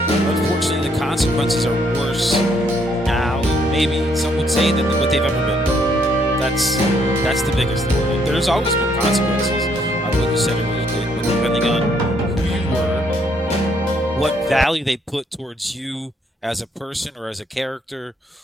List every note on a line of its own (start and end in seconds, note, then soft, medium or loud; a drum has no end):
0.00 0.10 C4 medium
0.00 0.08 F4 medium
0.00 0.10 G#4 medium
0.00 0.10 C5 medium
0.07 0.79 F2 loud
0.07 1.18 D#3 medium
0.07 1.18 G3 medium
0.07 1.19 A3 medium
0.07 1.16 C4 medium
0.07 0.86 D#4 medium
0.07 1.16 D#4 medium
0.07 1.18 F4 medium
0.07 0.86 F4 medium
0.07 0.87 G4 medium
0.07 0.83 A4 loud
0.07 0.87 A4 medium
0.07 snare medium
0.07 ride medium
0.07 tambourine medium
0.45 ride soft
0.45 tambourine medium
0.82 1.17 A1 medium
0.82 1.21 G4 medium
0.82 ride soft
1.19 2.28 A#1 medium
1.19 2.27 A#2 medium
1.19 2.31 D#3 medium
1.19 2.31 F3 medium
1.19 1.97 A#3 medium
1.19 3.41 A#3 medium
1.19 1.98 D#4 medium
1.19 2.66 D#4 medium
1.19 1.98 F4 medium
1.19 3.41 F4 medium
1.19 2.66 F4 medium
1.19 1.27 G#4 medium
1.19 2.70 A#4 medium
1.19 kick medium
1.19 ride medium
1.19 tambourine medium
1.28 2.02 A#4 medium
1.57 ride soft
1.95 ride soft
1.95 tambourine soft
2.30 3.02 A#1 loud
2.30 3.39 A#2 medium
2.30 3.43 F3 medium
2.30 3.09 A#3 medium
2.30 3.10 F4 medium
2.30 3.11 A#4 medium
2.30 3.09 D5 medium
2.30 snare loud
2.30 ride medium
2.30 tambourine medium
2.69 2.86 F5 medium
2.69 ride soft
2.69 tambourine medium
2.88 3.05 G5 medium
3.05 3.41 D2 medium
3.05 3.41 A#5 medium
3.05 kick medium
3.05 ride soft
3.42 4.51 D#2 loud
3.42 4.51 D#3 medium
3.42 4.21 A#3 medium
3.42 4.52 A#3 medium
3.42 5.66 A#3 medium
3.42 4.22 D#4 medium
3.42 4.52 D#4 medium
3.42 4.22 G4 medium
3.42 3.79 G4 medium
3.42 4.22 A#4 medium
3.42 kick loud
3.42 ride medium
3.42 tambourine medium
3.46 6.77 D#3 medium
3.46 6.77 G3 medium
3.46 7.88 G5 medium
3.80 4.16 A#4 medium
3.80 ride soft
4.17 4.35 A#4 loud
4.17 ride soft
4.17 tambourine soft
4.36 4.55 C5 medium
4.54 5.26 D#2 loud
4.54 5.33 A#3 medium
4.54 5.34 D#4 medium
4.54 5.34 G4 medium
4.54 5.63 G4 medium
4.54 5.64 A#4 medium
4.54 5.34 C5 medium
4.54 5.30 D5 loud
4.54 snare loud
4.54 ride medium
4.54 tambourine medium
4.92 ride soft
4.92 tambourine medium
5.28 5.64 B1 medium
5.28 5.67 D#5 loud
5.28 ride soft
5.66 6.75 C2 loud
5.66 6.74 C3 medium
5.66 6.44 C4 medium
5.66 7.88 C4 medium
5.66 6.45 D#4 medium
5.66 6.45 G4 medium
5.66 6.75 G4 medium
5.66 6.46 C5 medium
5.66 6.37 D5 loud
5.66 kick loud
5.66 ride medium
5.66 tambourine medium
6.03 ride soft
6.41 6.79 C5 loud
6.41 ride soft
6.41 tambourine soft
6.76 7.49 C2 loud
6.76 7.86 A#2 medium
6.76 7.89 A#3 medium
6.76 7.56 C4 medium
6.76 7.56 E4 medium
6.76 7.87 E4 medium
6.76 7.57 G4 medium
6.76 6.86 A4 medium
6.76 7.50 C5 loud
6.76 snare loud
6.76 ride medium
6.76 tambourine medium
6.81 7.87 G4 medium
6.86 7.61 A#4 medium
7.16 ride soft
7.16 tambourine medium
7.52 7.87 B1 medium
7.52 8.34 C5 loud
7.52 kick medium
7.52 ride soft
7.56 8.62 F4 medium
7.56 8.62 G#4 medium
7.90 8.98 C2 loud
7.90 8.98 C3 medium
7.90 10.11 F3 medium
7.90 10.12 G#3 medium
7.90 8.68 C4 medium
7.90 10.12 C4 medium
7.90 8.68 F4 medium
7.90 8.69 G#4 medium
7.90 10.12 G#4 medium
7.90 7.98 A#4 medium
7.90 kick loud
7.90 ride medium
7.90 tambourine medium
7.98 8.72 C5 medium
8.27 ride soft
8.65 8.99 A#4 loud
8.65 ride soft
8.65 tambourine soft
9.01 9.73 C2 medium
9.01 9.79 C4 medium
9.01 9.80 F4 medium
9.01 9.80 G#4 medium
9.01 9.40 G#4 medium
9.01 9.81 D#5 medium
9.01 snare loud
9.01 ride medium
9.01 tambourine medium
9.39 9.75 C5 loud
9.39 ride soft
9.39 tambourine medium
9.76 10.11 A1 medium
9.76 10.11 C5 medium
9.76 ride soft
10.11 11.21 A#1 loud
10.11 11.21 A#2 medium
10.11 11.24 D#3 medium
10.11 11.23 G3 medium
10.11 10.91 A#3 medium
10.11 12.35 A#3 medium
10.11 10.91 D#4 medium
10.11 10.50 D#4 medium
10.11 11.23 G4 medium
10.11 10.92 G4 medium
10.11 10.50 G4 medium
10.11 10.51 A#4 medium
10.11 10.92 A#4 medium
10.11 kick loud
10.11 ride medium
10.11 tambourine medium
10.49 11.21 D#4 medium
10.49 11.22 G4 medium
10.49 11.25 C5 loud
10.49 ride soft
10.88 ride soft
10.88 tambourine soft
11.23 11.96 A#1 loud
11.23 12.33 A#2 medium
11.23 12.35 D3 medium
11.23 12.35 F3 medium
11.23 12.02 A#3 medium
11.23 12.03 D4 medium
11.23 12.35 F4 medium
11.23 12.03 F4 medium
11.23 12.04 A#4 medium
11.23 tambourine medium
11.27 12.34 F4 medium
11.27 12.34 A#4 medium
11.27 12.10 D5 medium
11.27 snare medium
11.61 high tom medium
11.61 tambourine medium
11.81 mid tom medium
12.00 12.34 D2 medium
12.00 mid tom loud
12.19 floor tom medium
12.35 13.45 D#2 medium
12.35 14.58 D#3 medium
12.35 14.55 F3 soft
12.35 14.56 G3 soft
12.35 14.58 A#3 soft
12.35 14.56 C4 soft
12.35 14.64 C4 medium
12.35 14.58 G4 medium
12.35 14.58 G5 medium
12.35 14.58 A#5 medium
12.35 14.64 C6 medium
12.35 kick medium
12.35 crash medium
12.72 13.12 D#5 medium
12.72 closed hi-hat soft
13.10 13.49 C5 medium
13.10 closed hi-hat soft
13.48 14.19 D#2 medium
13.48 13.87 A#4 medium
13.48 snare medium
13.48 closed hi-hat medium
13.87 14.25 C5 medium
13.87 closed hi-hat soft
14.23 14.62 D5 medium
14.23 closed hi-hat soft
14.59 14.64 G#1 medium
14.59 14.64 D#3 medium
14.59 14.64 F3 soft
14.59 14.64 G#3 medium
14.59 14.64 A#3 soft
14.59 14.64 F4 medium
14.59 14.64 D#5 medium
14.59 kick medium